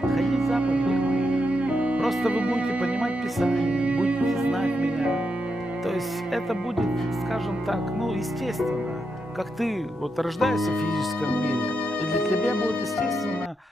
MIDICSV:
0, 0, Header, 1, 5, 480
1, 0, Start_track
1, 0, Tempo, 831025
1, 16, Time_signature, 4, 2, 24, 8
1, 1935, Tempo, 846262
1, 3375, Tempo, 903614
1, 5775, Tempo, 857143
1, 7483, End_track
2, 0, Start_track
2, 0, Title_t, "Violin"
2, 0, Program_c, 0, 40
2, 5775, Note_on_c, 0, 75, 37
2, 7483, Note_off_c, 0, 75, 0
2, 7483, End_track
3, 0, Start_track
3, 0, Title_t, "Felt piano"
3, 0, Program_c, 1, 0
3, 0, Control_c, 1, 64, 127
3, 16, Note_on_c, 1, 35, 44
3, 26, Control_c, 1, 64, 0
3, 109, Control_c, 1, 64, 127
3, 496, Note_on_c, 1, 54, 38
3, 973, Note_on_c, 1, 63, 34
3, 978, Note_on_c, 1, 75, 34
3, 1260, Note_off_c, 1, 54, 0
3, 1913, Note_off_c, 1, 35, 0
3, 1913, Note_off_c, 1, 63, 0
3, 1915, Note_off_c, 1, 75, 0
3, 1943, Note_on_c, 1, 34, 39
3, 1946, Control_c, 1, 64, 0
3, 2037, Control_c, 1, 64, 127
3, 2422, Note_on_c, 1, 58, 34
3, 2898, Note_on_c, 1, 78, 31
3, 2899, Note_on_c, 1, 73, 31
3, 3184, Note_off_c, 1, 58, 0
3, 3826, Note_off_c, 1, 34, 0
3, 3826, Note_off_c, 1, 78, 0
3, 3827, Note_off_c, 1, 73, 0
3, 3844, Note_on_c, 1, 35, 36
3, 3855, Control_c, 1, 64, 0
3, 3936, Control_c, 1, 64, 127
3, 4332, Note_on_c, 1, 54, 31
3, 4811, Note_on_c, 1, 66, 28
3, 4814, Note_on_c, 1, 71, 30
3, 5100, Note_off_c, 1, 54, 0
3, 5755, Note_off_c, 1, 35, 0
3, 5756, Note_off_c, 1, 66, 0
3, 5757, Note_off_c, 1, 71, 0
3, 5777, Note_on_c, 1, 44, 41
3, 5778, Note_on_c, 1, 83, 57
3, 5786, Control_c, 1, 64, 0
3, 5894, Control_c, 1, 64, 127
3, 6264, Note_on_c, 1, 59, 35
3, 6717, Note_off_c, 1, 83, 0
3, 6733, Note_on_c, 1, 75, 50
3, 6744, Note_on_c, 1, 68, 29
3, 7030, Note_off_c, 1, 59, 0
3, 7193, Note_off_c, 1, 75, 0
3, 7214, Note_on_c, 1, 77, 53
3, 7483, Note_off_c, 1, 44, 0
3, 7483, Note_off_c, 1, 68, 0
3, 7483, Note_off_c, 1, 77, 0
3, 7483, End_track
4, 0, Start_track
4, 0, Title_t, "String section"
4, 0, Program_c, 2, 48
4, 5777, Note_on_c, 2, 63, 33
4, 5781, Note_on_c, 2, 56, 32
4, 5782, Note_on_c, 2, 71, 34
4, 7483, Note_off_c, 2, 56, 0
4, 7483, Note_off_c, 2, 63, 0
4, 7483, Note_off_c, 2, 71, 0
4, 7483, End_track
5, 0, Start_track
5, 0, Title_t, "Cello"
5, 0, Program_c, 3, 42
5, 17, Note_on_c, 3, 61, 66
5, 975, Note_on_c, 3, 59, 66
5, 983, Note_off_c, 3, 61, 0
5, 1937, Note_off_c, 3, 59, 0
5, 1941, Note_on_c, 3, 61, 68
5, 2890, Note_on_c, 3, 53, 53
5, 2898, Note_off_c, 3, 61, 0
5, 3844, Note_off_c, 3, 53, 0
5, 3849, Note_on_c, 3, 53, 46
5, 4332, Note_on_c, 3, 51, 43
5, 4340, Note_off_c, 3, 53, 0
5, 5294, Note_off_c, 3, 51, 0
5, 6743, Note_on_c, 3, 65, 39
5, 6985, Note_on_c, 3, 63, 35
5, 6994, Note_off_c, 3, 65, 0
5, 7217, Note_on_c, 3, 61, 40
5, 7225, Note_off_c, 3, 63, 0
5, 7458, Note_on_c, 3, 59, 41
5, 7467, Note_off_c, 3, 61, 0
5, 7483, Note_off_c, 3, 59, 0
5, 7483, End_track
0, 0, End_of_file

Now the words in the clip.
ходить в заповедях моих. Просто вы будете понимать Писание, будете знать меня– то есть это будет, скажем так, ну, естественно, как ты вот рождаешься в физическом мире, и для тебя будет естественно